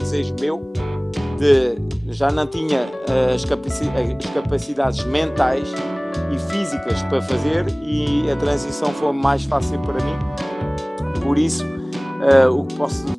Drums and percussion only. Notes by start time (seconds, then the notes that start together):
0.38 closed hi-hat
0.75 kick, closed hi-hat
1.14 finger snap, snare, closed hi-hat
1.53 kick, closed hi-hat
1.91 kick, closed hi-hat
2.29 kick, closed hi-hat
2.69 finger snap, snare, closed hi-hat
3.07 closed hi-hat
3.44 kick, closed hi-hat
3.68 kick
3.83 kick, closed hi-hat
4.05 kick
4.21 finger snap, snare, closed hi-hat
4.45 kick
4.62 closed hi-hat
4.99 kick, closed hi-hat
5.37 kick, closed hi-hat
5.76 finger snap, snare, closed hi-hat
6.14 closed hi-hat
6.53 closed hi-hat
6.90 kick, closed hi-hat
7.29 finger snap, snare, closed hi-hat
7.68 kick, closed hi-hat
8.07 kick, closed hi-hat
8.45 kick, closed hi-hat
8.85 finger snap, snare, closed hi-hat
9.23 open hi-hat
9.49 snare
9.60 kick, closed hi-hat
9.84 kick
9.99 kick, closed hi-hat
10.03 snare
10.21 kick
10.38 finger snap, snare, closed hi-hat
10.61 kick
10.78 closed hi-hat
11.15 kick, closed hi-hat
11.54 closed hi-hat
11.93 finger snap, snare, closed hi-hat
12.31 closed hi-hat
12.70 closed hi-hat
12.92 kick
13.07 snare, closed hi-hat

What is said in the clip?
desejo meu de já não tinha as, capaci as capacidades mentais e físicas para fazer e a transição foi mais fácil para mim. Por isso, uh, o que posso